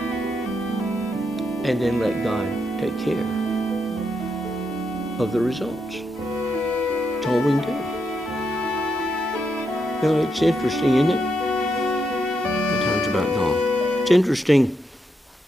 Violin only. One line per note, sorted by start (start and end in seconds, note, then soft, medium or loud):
0.00 0.13 G4 medium
0.12 0.47 F#4 soft
0.46 0.81 G4 soft
0.80 1.14 E4 soft
1.12 1.82 D4 soft
1.82 2.53 E4 soft
2.52 2.87 F#4 soft
2.88 3.98 G4 soft
3.97 5.83 F#4 soft
6.19 7.26 B4 medium
7.25 7.61 A4 medium
7.60 8.29 F#4 medium
8.30 9.36 A4 medium
9.35 9.69 E4 medium
9.69 10.37 F#4 medium
10.38 12.46 F#4 medium
12.44 13.15 D5 medium
13.13 14.16 B4 medium